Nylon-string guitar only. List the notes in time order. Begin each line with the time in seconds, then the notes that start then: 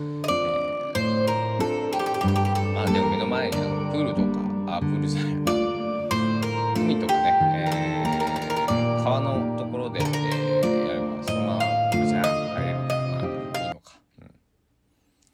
Already playing: D3
0.30 C4 D4 F4
0.95 A2
1.59 C4 D4 F4
2.23 G2
2.88 G3 A#3 D4
3.53 D3
4.16 G3 A#3 D4
4.81 D3
5.45 A3 D4 F4
6.11 A2
6.75 A3 D4 F4
7.40 D#3
8.04 A#3 D#4 G4
8.70 A#2
9.34 A#3 D#4 G4
9.99 D3
10.63 A3 D4 F4
11.27 A2
11.93 D3 A3 F4
12.58 C3
13.22 C4 D#4 G4